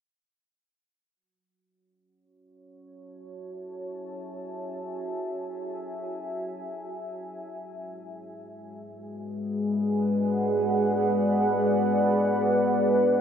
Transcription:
1.09 9.07 F#4 medium
1.43 9.96 E5 medium
1.60 7.41 C#5 medium
1.88 7.42 A5 medium
2.01 9.97 G#5 medium
7.42 13.20 G#3 medium
7.80 13.20 G#4 medium
8.42 13.20 D5 medium
8.54 13.20 B4 medium
8.54 13.20 F#5 medium

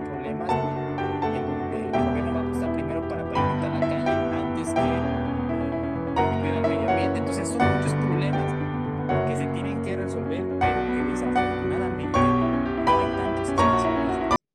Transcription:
0.00 0.46 D2 medium
0.00 0.26 A3 medium
0.00 0.53 D4 medium
0.00 0.14 F#4 medium
0.00 0.45 D5 medium
0.00 0.49 F#5 medium
0.14 0.33 F#4 medium
0.26 0.45 A3 medium
0.39 0.51 F#4 medium
0.49 1.92 F#1 medium
0.49 1.92 F#2 medium
0.49 0.96 A4 medium
0.49 0.96 F#5 medium
0.49 0.99 A5 medium
0.63 0.83 D4 medium
0.76 0.95 F#4 medium
0.88 1.07 D4 medium
0.98 1.19 F#4 medium
0.98 1.22 G4 medium
0.98 1.23 G5 medium
1.12 1.31 D4 medium
1.22 1.43 A3 medium
1.22 1.91 A4 medium
1.22 1.91 F#5 medium
1.22 1.95 A5 medium
1.36 1.55 F#4 medium
1.48 1.67 D4 medium
1.60 1.79 F#4 medium
1.72 1.91 A3 medium
1.84 1.96 F#4 medium
1.93 3.34 E1 medium
1.93 3.35 E2 medium
1.93 2.18 G4 medium
1.93 3.34 E5 medium
1.93 3.35 G5 medium
2.08 2.27 B3 medium
2.19 2.38 G4 medium
2.31 2.50 B3 medium
2.43 2.62 G4 medium
2.55 2.74 B3 medium
2.66 2.86 E4 medium
2.78 2.98 G4 medium
2.90 3.10 E4 medium
3.02 3.22 G4 medium
3.14 3.33 E3 medium
3.26 3.38 G4 medium
3.35 4.74 G1 medium
3.35 4.75 G2 medium
3.35 3.81 B4 medium
3.35 3.81 G5 medium
3.35 3.84 B5 loud
3.49 3.68 B3 medium
3.61 3.80 E4 medium
3.73 3.92 B3 medium
3.82 4.06 E4 medium
3.82 4.06 E5 medium
3.97 4.16 B3 medium
4.06 4.27 E4 medium
4.06 4.74 G4 medium
4.06 4.74 E5 medium
4.06 4.75 G5 loud
4.20 4.39 B3 medium
4.32 4.50 E4 medium
4.43 4.62 B3 medium
4.55 4.74 E3 medium
4.67 4.79 E4 medium
4.76 6.14 E1 medium
4.76 6.15 E2 medium
4.76 6.14 G4 medium
4.76 6.14 E5 medium
4.76 6.18 G5 loud
4.90 5.09 B3 medium
5.03 5.21 C#4 medium
5.15 5.33 B3 medium
5.26 5.44 C#4 medium
5.37 5.56 B3 medium
5.49 5.68 E4 medium
5.61 5.79 C#4 medium
5.72 5.91 E4 medium
5.83 6.02 C#4 medium
5.95 6.14 E3 medium
6.07 6.19 C#4 medium
6.16 7.57 F#1 medium
6.16 7.58 F#2 medium
6.16 6.62 A#4 medium
6.16 6.62 F#5 medium
6.16 6.65 A#5 loud
6.31 6.50 A#3 medium
6.43 6.62 C#4 medium
6.54 6.73 A#3 medium
6.64 6.85 C#4 medium
6.64 6.88 E4 medium
6.64 6.89 E5 medium
6.78 6.97 A#3 medium
6.88 7.09 E3 medium
6.88 7.57 F#4 medium
6.88 7.57 C#5 medium
6.88 7.58 F#5 medium
7.02 7.21 C#4 medium
7.15 7.33 A#3 medium
7.26 7.45 C#4 medium
7.38 7.57 E3 medium
7.51 7.62 C#4 medium
7.60 9.07 G1 medium
7.60 9.07 G2 medium
7.60 8.30 F#4 medium
7.60 8.30 D5 medium
7.60 8.34 F#5 loud
7.75 7.94 B3 medium
7.87 8.06 D3 medium
7.99 8.18 B3 medium
8.11 8.30 D3 medium
8.23 8.43 B3 medium
8.33 8.55 D4 medium
8.33 9.07 G4 medium
8.33 9.07 D5 medium
8.33 9.10 G5 medium
8.48 8.68 B3 medium
8.60 8.80 D4 medium
8.73 8.93 B3 medium
8.86 9.06 D3 medium
8.99 9.11 B3 medium
9.09 10.60 F#1 medium
9.09 10.60 F#2 medium
9.09 9.83 F#4 medium
9.09 9.83 C#5 medium
9.09 9.87 F#5 medium
9.25 9.45 A#3 medium
9.37 9.58 C#4 medium
9.50 9.70 A#3 medium
9.62 9.83 C#4 medium
9.75 9.95 A#3 medium
9.88 10.08 F#3 medium
10.00 10.21 C#4 medium
10.13 10.34 A#3 medium
10.26 10.46 C#4 medium
10.38 10.59 F#3 medium
10.51 10.64 C#4 medium
10.61 12.12 B1 medium
10.61 12.12 B2 medium
10.61 11.34 F#4 medium
10.61 11.34 D5 medium
10.61 11.34 F#5 loud
10.76 10.96 F#3 medium
10.88 11.08 B3 medium
11.00 11.21 D4 medium
11.13 11.33 F#3 medium
11.25 11.46 B3 medium
11.36 11.59 F#3 medium
11.36 12.12 F#4 medium
11.36 12.12 D5 medium
11.36 12.15 F#5 loud
11.51 11.72 B3 medium
11.64 11.85 F#3 medium
11.77 11.98 B3 medium
11.90 12.11 F#3 medium
12.03 12.16 D4 medium
12.14 13.55 B1 medium
12.14 13.56 B2 medium
12.14 12.84 C#5 medium
12.14 12.84 G5 medium
12.14 12.88 C#6 loud
12.29 12.48 G4 medium
12.42 12.61 E4 medium
12.53 12.72 C#4 medium
12.65 12.84 G4 medium
12.77 12.96 E4 medium
12.87 13.08 G4 medium
12.87 13.55 B4 medium
12.87 13.55 G5 medium
12.87 13.59 B5 loud
13.01 13.20 E4 medium
13.13 13.32 G4 medium
13.25 13.43 E4 medium
13.37 13.55 G4 medium
13.48 13.60 C#4 medium
13.58 14.30 A#1 medium
13.58 14.31 A#2 medium
13.58 14.28 C#5 loud
13.58 14.28 A#5 loud
13.58 14.31 C#6 loud
13.73 13.91 F#4 medium
13.85 14.04 E4 medium
13.96 14.16 C#4 medium
14.09 14.28 F#4 medium
14.21 14.33 E4 medium
14.31 14.36 D5 medium
14.31 14.36 B5 loud
14.31 14.36 D6 loud

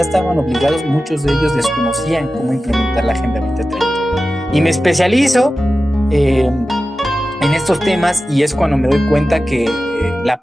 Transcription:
0.00 0.73 D#2 medium
0.00 0.50 D#3 medium
0.00 0.54 G#4 medium
0.14 0.50 A#3 soft
0.52 0.87 D#3 soft
0.52 0.60 F#4 medium
0.60 0.66 G#4 medium
0.68 1.28 F#4 medium
0.89 1.24 A#3 soft
1.24 1.48 A#1 medium
1.24 1.61 D#3 soft
1.28 1.64 A#4 medium
1.60 2.31 A#1 medium
1.60 1.97 A#3 soft
1.60 2.30 C#5 medium
1.98 2.32 D#3 soft
2.34 2.68 A#3 medium
2.68 3.62 C2 medium
2.68 4.48 C3 medium
2.73 3.68 F#4 medium
3.06 3.40 F#3 soft
3.41 3.76 D#4 medium
3.72 3.78 C5 medium
3.78 4.12 F#3 soft
3.78 4.16 A#4 medium
4.12 4.36 F#2 medium
4.12 4.48 D#4 soft
4.17 5.20 F#4 medium
4.48 5.19 F#2 medium
4.48 4.85 C3 soft
4.86 5.21 F#3 medium
5.21 5.57 C3 soft
5.56 6.52 C#2 medium
5.56 7.40 C#3 medium
5.93 6.29 G#3 soft
6.30 6.66 F4 soft
6.68 7.03 G#3 soft
6.68 6.77 A#4 medium
6.99 7.04 C#5 medium
7.03 7.27 G#1 medium
7.03 7.40 F4 soft
7.03 7.42 C5 medium
7.40 8.13 G#1 medium
7.40 7.77 C#3 soft
7.40 7.76 A#4 medium
7.79 8.15 G#3 soft
7.79 8.32 G#4 medium
8.15 8.51 C#3 soft
8.51 9.49 C#2 medium
8.51 10.30 C#3 soft
8.91 9.27 G#3 soft
8.91 9.66 C5 medium
9.27 9.64 A#3 soft
9.66 10.01 C#4 soft
9.66 10.30 A#4 medium
10.01 10.25 F2 medium
10.01 10.30 A#3 soft

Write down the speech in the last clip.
estaban obligados, muchos de ellos desconocían cómo implementar la Agenda 2030. Y me especializo eh, en estos temas y es cuando me doy cuenta que eh, la